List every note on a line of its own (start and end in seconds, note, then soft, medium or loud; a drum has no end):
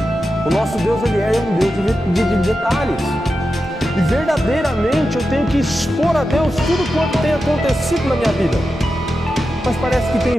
0.00 0.14 A1 loud
0.00 0.22 A2 medium
0.00 0.20 E3 medium
0.00 0.21 G3 medium
0.00 0.22 C4 medium
0.00 0.22 E4 medium
0.00 0.23 E5 medium
0.22 0.41 A1 medium
0.22 0.49 E3 medium
0.22 0.49 G3 medium
0.22 0.49 C4 medium
0.22 0.50 E4 medium
0.22 0.51 E5 medium
0.22 closed hi-hat medium
0.50 0.68 D2 medium
0.50 0.78 A2 medium
0.50 0.76 E3 medium
0.50 0.76 G3 medium
0.50 0.77 C4 medium
0.50 0.78 E4 medium
0.50 0.79 G5 medium
0.50 snare loud
0.50 closed hi-hat medium
0.77 0.96 A1 medium
0.77 0.91 E3 medium
0.77 0.91 G3 medium
0.77 0.91 C4 medium
0.77 0.89 E4 medium
0.77 1.06 A5 medium
0.77 closed hi-hat medium
0.90 1.20 G3 soft
0.90 1.18 C4 soft
0.90 1.18 E4 medium
1.05 1.42 A1 medium
1.05 1.63 G5 medium
1.05 kick medium
1.05 closed hi-hat medium
1.19 1.32 G3 soft
1.19 1.33 C4 soft
1.19 1.33 E4 soft
1.32 1.47 E3 medium
1.32 1.46 G3 medium
1.32 1.45 C4 medium
1.32 1.44 E4 medium
1.32 closed hi-hat medium
1.45 1.59 G3 soft
1.45 1.59 C4 soft
1.45 1.60 E4 medium
1.59 1.80 A1 medium
1.59 1.88 A2 medium
1.59 1.87 E3 medium
1.59 1.87 G3 medium
1.59 1.87 C4 medium
1.59 1.89 E4 medium
1.59 2.01 F5 medium
1.59 snare loud
1.59 closed hi-hat medium
1.87 2.07 F1 medium
1.87 2.14 F3 medium
1.87 2.15 A3 medium
1.87 2.15 C4 medium
1.87 2.15 F4 medium
1.87 kick loud
1.87 closed hi-hat medium
2.15 2.53 F1 medium
2.15 2.43 F2 medium
2.15 2.43 C3 medium
2.15 2.42 F3 medium
2.15 2.42 A3 medium
2.15 2.43 C4 medium
2.15 2.43 F4 medium
2.15 2.45 F5 medium
2.15 closed hi-hat medium
2.43 2.71 F3 medium
2.43 2.71 A3 medium
2.43 2.72 C4 medium
2.43 2.72 F4 medium
2.43 2.73 F5 medium
2.43 closed hi-hat medium
2.70 2.89 F1 medium
2.70 2.99 F2 medium
2.70 2.99 C3 medium
2.70 2.97 F3 medium
2.70 2.98 A3 medium
2.70 2.99 C4 medium
2.70 3.00 F4 medium
2.70 3.01 G5 medium
2.70 snare loud
2.70 closed hi-hat medium
2.98 3.17 D2 medium
2.98 3.13 F3 medium
2.98 3.13 A3 medium
2.98 3.13 C4 medium
2.98 3.12 F4 medium
2.98 3.29 A5 medium
2.98 closed hi-hat medium
3.13 3.41 F3 soft
3.13 3.40 A3 soft
3.13 3.39 C4 soft
3.13 3.39 F4 soft
3.26 3.64 F1 medium
3.26 kick medium
3.26 closed hi-hat medium
3.30 3.85 G5 medium
3.40 3.53 F3 soft
3.40 3.53 A3 soft
3.40 3.55 C4 soft
3.40 3.54 F4 soft
3.53 3.68 F3 medium
3.53 3.69 A3 medium
3.53 3.68 C4 medium
3.53 3.68 F4 medium
3.53 closed hi-hat medium
3.69 3.82 F3 soft
3.69 3.82 A3 soft
3.69 3.83 C4 medium
3.69 3.82 F4 medium
3.81 4.18 F1 medium
3.81 4.10 F2 medium
3.81 4.11 C3 medium
3.81 4.09 F3 medium
3.81 4.10 A3 medium
3.81 4.10 C4 medium
3.81 4.11 F4 medium
3.81 snare loud
3.81 closed hi-hat medium
3.86 4.23 F5 medium
4.09 4.24 F3 medium
4.09 4.24 A3 medium
4.09 4.23 C4 medium
4.09 4.22 F4 medium
4.09 kick medium
4.09 closed hi-hat medium
4.23 4.37 F3 soft
4.23 4.37 A3 soft
4.23 4.37 C4 soft
4.23 4.37 F4 medium
4.36 4.56 E1 loud
4.36 4.65 E2 medium
4.36 4.65 B2 medium
4.36 4.64 E3 medium
4.36 4.64 G#3 medium
4.36 4.65 B3 medium
4.36 4.66 E4 medium
4.36 4.67 E5 medium
4.36 kick loud
4.36 closed hi-hat medium
4.65 4.84 E1 medium
4.65 4.91 E3 medium
4.65 4.92 G#3 medium
4.65 4.92 B3 medium
4.65 4.93 E4 medium
4.65 closed hi-hat medium
4.69 4.96 E5 medium
4.92 5.11 A1 loud
4.92 5.20 E2 medium
4.92 5.21 B2 medium
4.92 5.19 E3 medium
4.92 5.20 G#3 medium
4.92 5.20 B3 medium
4.92 5.21 E4 medium
4.92 snare loud
4.92 closed hi-hat medium
4.97 5.22 G#5 medium
5.20 5.39 E1 medium
5.20 5.34 E3 medium
5.20 5.35 G#3 medium
5.20 5.34 B3 medium
5.20 5.33 E4 medium
5.20 6.29 G#5 medium
5.20 closed hi-hat medium
5.34 5.63 E3 soft
5.34 5.62 G#3 soft
5.34 5.62 B3 soft
5.34 5.61 E4 medium
5.47 5.85 E1 medium
5.47 kick medium
5.47 snare medium
5.62 5.75 E3 soft
5.62 5.75 G#3 soft
5.62 5.77 B3 medium
5.62 5.76 E4 medium
5.62 snare medium
5.77 5.90 E3 medium
5.77 5.90 G#3 medium
5.77 5.90 B3 medium
5.77 5.89 E4 medium
5.89 6.03 G#3 soft
5.89 6.03 B3 medium
5.89 6.03 E4 medium
5.89 high tom medium
5.93 6.02 E3 soft
6.03 6.22 E1 medium
6.03 6.31 E2 medium
6.03 6.31 B2 medium
6.03 6.30 E3 medium
6.03 6.30 G#3 loud
6.03 6.31 B3 medium
6.03 6.32 E4 loud
6.03 mid tom medium
6.30 6.49 E1 medium
6.30 6.58 E3 medium
6.30 6.59 G#3 medium
6.30 6.59 B3 medium
6.30 6.60 E4 medium
6.30 floor tom loud
6.45 floor tom medium
6.58 6.79 E1 loud
6.58 6.87 E2 medium
6.58 6.87 B2 medium
6.58 6.85 E3 medium
6.58 6.86 G#3 medium
6.58 6.87 B3 medium
6.58 6.87 E4 medium
6.58 7.01 B5 loud
6.58 kick loud
6.58 crash loud
6.86 7.07 E1 medium
6.86 7.13 E3 medium
6.86 7.14 G#3 medium
6.86 7.14 B3 medium
6.86 7.14 E4 medium
6.86 ride medium
7.02 7.15 A5 loud
7.13 7.35 E1 medium
7.13 7.28 E2 medium
7.13 7.28 B2 medium
7.13 7.28 E3 medium
7.13 7.28 G#3 medium
7.13 7.27 B3 medium
7.13 7.26 E4 medium
7.13 7.58 G#5 medium
7.13 snare loud
7.13 ride medium
7.28 7.40 E3 soft
7.28 7.41 G#3 soft
7.28 7.41 B3 soft
7.28 7.42 E4 medium
7.41 7.62 E1 medium
7.41 7.56 E3 medium
7.41 7.55 G#3 medium
7.41 7.55 B3 medium
7.41 7.54 E4 medium
7.41 ride medium
7.55 7.95 E3 soft
7.55 7.96 G#3 soft
7.55 7.96 B3 soft
7.55 7.97 E4 soft
7.55 8.00 E5 medium
7.69 7.90 E1 medium
7.69 kick medium
7.69 ride loud
7.96 8.18 E1 medium
7.96 8.24 E3 medium
7.96 8.25 G#3 medium
7.96 8.25 B3 medium
7.96 8.26 E4 medium
7.96 8.50 D5 medium
7.96 ride medium
8.25 8.46 E1 medium
8.25 8.53 E2 medium
8.25 8.53 B2 medium
8.25 8.52 E3 medium
8.25 8.53 G#3 medium
8.25 8.53 B3 medium
8.25 8.54 E4 medium
8.25 snare loud
8.25 ride loud
8.52 8.73 E1 medium
8.52 8.67 E3 medium
8.52 8.68 G#3 medium
8.52 8.67 B3 medium
8.52 8.66 E4 medium
8.52 kick medium
8.52 ride medium
8.68 8.80 E3 soft
8.68 8.80 G#3 soft
8.68 8.81 B3 soft
8.68 8.81 E4 soft
8.81 9.01 E1 medium
8.81 9.08 E2 medium
8.81 9.08 B2 medium
8.81 9.06 E3 medium
8.81 9.07 G#3 medium
8.81 9.08 B3 medium
8.81 9.08 E4 medium
8.81 9.25 B5 loud
8.81 kick loud
8.81 ride loud
9.07 9.29 E1 medium
9.07 9.35 E3 medium
9.07 9.35 G#3 medium
9.07 9.36 B3 medium
9.07 9.36 E4 medium
9.07 ride medium
9.27 9.39 A5 medium
9.36 9.57 E1 medium
9.36 9.50 E2 medium
9.36 9.50 B2 medium
9.36 9.50 E3 medium
9.36 9.49 G#3 medium
9.36 9.49 B3 medium
9.36 9.48 E4 medium
9.36 snare loud
9.36 ride loud
9.42 9.82 G#5 medium
9.49 9.62 E3 soft
9.49 9.63 G#3 soft
9.49 9.64 B3 soft
9.49 9.64 E4 medium
9.63 9.84 E1 medium
9.63 9.78 E3 medium
9.63 9.77 G#3 medium
9.63 9.77 B3 medium
9.63 9.76 E4 medium
9.63 ride medium
9.77 10.18 E3 soft
9.77 10.19 G#3 soft
9.77 10.19 B3 soft
9.77 10.19 E4 medium
9.84 10.23 E5 medium
9.92 10.12 E1 medium
9.92 kick medium
9.92 ride loud
10.19 10.35 E1 medium
10.19 10.35 E3 medium
10.19 10.35 G#3 medium
10.19 10.35 B3 medium
10.19 10.35 E4 medium
10.19 ride medium
10.25 10.35 E5 medium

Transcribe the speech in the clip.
O nosso Deus ele é um Deus de, de, de detalhes. E verdadeiramente eu tenho que expor a Deus tudo quanto tem acontecido na minha vida. Mas parece que tem